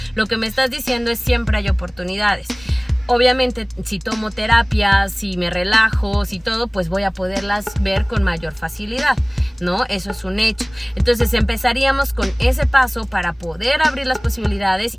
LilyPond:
\new DrumStaff \with { instrumentName = "Drums" } \drummode { \time 4/4 \tempo 4 = 148 hh8 hh8 hh8 hh8 <hh sn>8 hh8 <hh bd>8 <hh bd>8 | <hh bd>8 hh8 hh8 hh8 <hh sn>8 <hh bd>8 <hh bd>8 hh8 | hh8 hh8 hh8 hh16 hh16 <hh sn>8 hh8 <hh bd>8 <hh bd>8 | <hh bd>8 hh8 hh8 hh8 <hh sn>8 <hh bd>8 <hh bd>8 hh8 |
hh8 hh8 hh8 hh8 <hh sn>8 hh16 ss16 <hh bd>8 <hh bd ss>8 | <hh bd>8 hh8 hh8 hh8 <hh sn>8 <hh bd>8 <hh bd>8 hh8 | hh8 hh16 ss16 hh8 hh16 hh16 <hh sn>8 hh8 <hh bd>8 <hh bd ss>8 | <hh bd>8 hh8 hh8 hh8 <hh sn>8 <hh bd>8 <hh bd>8 hh8 |
hh8 hh8 hh8 hh8 <hh sn>8 hh16 ss16 <hh bd>8 <hh bd ss>8 | }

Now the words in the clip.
Lo que me estás diciendo es siempre hay oportunidades obviamente si tomo terapia, si me relajo, si todo, pues voy a poderlas ver con mayor facilidad, ¿no? Eso es un hecho. Entonces empezaríamos con ese paso para poder abrir las posibilidades